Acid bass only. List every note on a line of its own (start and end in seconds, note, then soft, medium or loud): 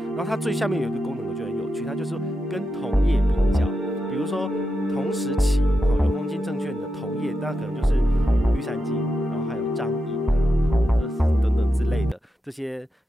2.93 3.33 G1 loud
3.37 3.51 F1 medium
3.54 3.65 D2 loud
5.38 5.78 G1 loud
5.82 5.96 F1 medium
5.99 6.10 D2 loud
7.83 8.23 D#1 loud
8.27 8.41 A#1 medium
8.44 8.55 A#1 loud
10.28 10.68 D#1 loud
10.72 10.86 A#1 medium
10.89 11.00 A#1 loud
11.20 11.35 D#2 loud
11.33 12.12 C2 medium